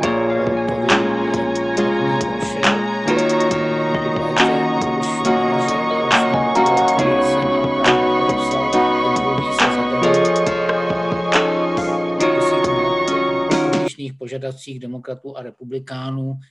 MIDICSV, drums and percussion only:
0, 0, Header, 1, 2, 480
1, 0, Start_track
1, 0, Key_signature, -6, "minor"
1, 0, Tempo, 869565
1, 18, Time_signature, 4, 2, 24, 8
1, 7662, End_track
2, 0, Start_track
2, 0, Title_t, "Drums"
2, 18, Note_on_c, 9, 36, 106
2, 18, Note_on_c, 9, 42, 76
2, 73, Note_off_c, 9, 36, 0
2, 73, Note_off_c, 9, 42, 0
2, 258, Note_on_c, 9, 36, 101
2, 313, Note_off_c, 9, 36, 0
2, 378, Note_on_c, 9, 36, 90
2, 433, Note_off_c, 9, 36, 0
2, 497, Note_on_c, 9, 42, 76
2, 498, Note_on_c, 9, 39, 121
2, 552, Note_off_c, 9, 42, 0
2, 554, Note_off_c, 9, 39, 0
2, 738, Note_on_c, 9, 36, 91
2, 738, Note_on_c, 9, 42, 49
2, 793, Note_off_c, 9, 36, 0
2, 793, Note_off_c, 9, 42, 0
2, 858, Note_on_c, 9, 42, 52
2, 913, Note_off_c, 9, 42, 0
2, 977, Note_on_c, 9, 42, 75
2, 1033, Note_off_c, 9, 42, 0
2, 1218, Note_on_c, 9, 36, 92
2, 1219, Note_on_c, 9, 42, 69
2, 1273, Note_off_c, 9, 36, 0
2, 1274, Note_off_c, 9, 42, 0
2, 1338, Note_on_c, 9, 36, 95
2, 1393, Note_off_c, 9, 36, 0
2, 1458, Note_on_c, 9, 42, 74
2, 1461, Note_on_c, 9, 39, 113
2, 1513, Note_off_c, 9, 42, 0
2, 1516, Note_off_c, 9, 39, 0
2, 1699, Note_on_c, 9, 42, 63
2, 1754, Note_off_c, 9, 42, 0
2, 1758, Note_on_c, 9, 42, 62
2, 1813, Note_off_c, 9, 42, 0
2, 1818, Note_on_c, 9, 42, 62
2, 1874, Note_off_c, 9, 42, 0
2, 1879, Note_on_c, 9, 42, 59
2, 1934, Note_off_c, 9, 42, 0
2, 1938, Note_on_c, 9, 36, 102
2, 1938, Note_on_c, 9, 42, 75
2, 1993, Note_off_c, 9, 36, 0
2, 1993, Note_off_c, 9, 42, 0
2, 2178, Note_on_c, 9, 36, 98
2, 2233, Note_off_c, 9, 36, 0
2, 2298, Note_on_c, 9, 36, 91
2, 2353, Note_off_c, 9, 36, 0
2, 2417, Note_on_c, 9, 42, 70
2, 2418, Note_on_c, 9, 39, 122
2, 2472, Note_off_c, 9, 42, 0
2, 2474, Note_off_c, 9, 39, 0
2, 2658, Note_on_c, 9, 36, 96
2, 2658, Note_on_c, 9, 42, 50
2, 2713, Note_off_c, 9, 36, 0
2, 2713, Note_off_c, 9, 42, 0
2, 2778, Note_on_c, 9, 42, 54
2, 2833, Note_off_c, 9, 42, 0
2, 2897, Note_on_c, 9, 42, 76
2, 2952, Note_off_c, 9, 42, 0
2, 3138, Note_on_c, 9, 42, 69
2, 3193, Note_off_c, 9, 42, 0
2, 3377, Note_on_c, 9, 42, 79
2, 3380, Note_on_c, 9, 39, 120
2, 3432, Note_off_c, 9, 42, 0
2, 3435, Note_off_c, 9, 39, 0
2, 3497, Note_on_c, 9, 36, 92
2, 3553, Note_off_c, 9, 36, 0
2, 3617, Note_on_c, 9, 42, 59
2, 3673, Note_off_c, 9, 42, 0
2, 3677, Note_on_c, 9, 42, 62
2, 3732, Note_off_c, 9, 42, 0
2, 3738, Note_on_c, 9, 42, 63
2, 3793, Note_off_c, 9, 42, 0
2, 3798, Note_on_c, 9, 42, 65
2, 3853, Note_off_c, 9, 42, 0
2, 3857, Note_on_c, 9, 36, 102
2, 3857, Note_on_c, 9, 42, 80
2, 3913, Note_off_c, 9, 36, 0
2, 3913, Note_off_c, 9, 42, 0
2, 4098, Note_on_c, 9, 36, 100
2, 4153, Note_off_c, 9, 36, 0
2, 4218, Note_on_c, 9, 36, 95
2, 4273, Note_off_c, 9, 36, 0
2, 4337, Note_on_c, 9, 42, 74
2, 4339, Note_on_c, 9, 39, 123
2, 4392, Note_off_c, 9, 42, 0
2, 4394, Note_off_c, 9, 39, 0
2, 4577, Note_on_c, 9, 36, 92
2, 4578, Note_on_c, 9, 42, 50
2, 4633, Note_off_c, 9, 36, 0
2, 4633, Note_off_c, 9, 42, 0
2, 4698, Note_on_c, 9, 42, 50
2, 4753, Note_off_c, 9, 42, 0
2, 4817, Note_on_c, 9, 42, 75
2, 4872, Note_off_c, 9, 42, 0
2, 5057, Note_on_c, 9, 36, 95
2, 5057, Note_on_c, 9, 42, 69
2, 5113, Note_off_c, 9, 36, 0
2, 5113, Note_off_c, 9, 42, 0
2, 5177, Note_on_c, 9, 36, 90
2, 5232, Note_off_c, 9, 36, 0
2, 5297, Note_on_c, 9, 42, 80
2, 5300, Note_on_c, 9, 39, 119
2, 5352, Note_off_c, 9, 42, 0
2, 5355, Note_off_c, 9, 39, 0
2, 5537, Note_on_c, 9, 42, 61
2, 5593, Note_off_c, 9, 42, 0
2, 5597, Note_on_c, 9, 42, 61
2, 5652, Note_off_c, 9, 42, 0
2, 5658, Note_on_c, 9, 42, 64
2, 5713, Note_off_c, 9, 42, 0
2, 5717, Note_on_c, 9, 42, 60
2, 5772, Note_off_c, 9, 42, 0
2, 5777, Note_on_c, 9, 36, 109
2, 5777, Note_on_c, 9, 42, 77
2, 5832, Note_off_c, 9, 42, 0
2, 5833, Note_off_c, 9, 36, 0
2, 5902, Note_on_c, 9, 37, 99
2, 5957, Note_off_c, 9, 37, 0
2, 6017, Note_on_c, 9, 36, 95
2, 6073, Note_off_c, 9, 36, 0
2, 6137, Note_on_c, 9, 36, 92
2, 6193, Note_off_c, 9, 36, 0
2, 6257, Note_on_c, 9, 42, 73
2, 6258, Note_on_c, 9, 39, 126
2, 6312, Note_off_c, 9, 42, 0
2, 6313, Note_off_c, 9, 39, 0
2, 6498, Note_on_c, 9, 36, 88
2, 6498, Note_on_c, 9, 46, 49
2, 6553, Note_off_c, 9, 36, 0
2, 6553, Note_off_c, 9, 46, 0
2, 6737, Note_on_c, 9, 42, 77
2, 6792, Note_off_c, 9, 42, 0
2, 6978, Note_on_c, 9, 36, 92
2, 6979, Note_on_c, 9, 42, 69
2, 7033, Note_off_c, 9, 36, 0
2, 7034, Note_off_c, 9, 42, 0
2, 7218, Note_on_c, 9, 42, 74
2, 7273, Note_off_c, 9, 42, 0
2, 7458, Note_on_c, 9, 42, 62
2, 7459, Note_on_c, 9, 46, 81
2, 7461, Note_on_c, 9, 38, 95
2, 7514, Note_off_c, 9, 42, 0
2, 7514, Note_off_c, 9, 46, 0
2, 7516, Note_off_c, 9, 38, 0
2, 7578, Note_on_c, 9, 42, 61
2, 7581, Note_on_c, 9, 38, 94
2, 7634, Note_off_c, 9, 42, 0
2, 7636, Note_off_c, 9, 38, 0
2, 7662, End_track
0, 0, End_of_file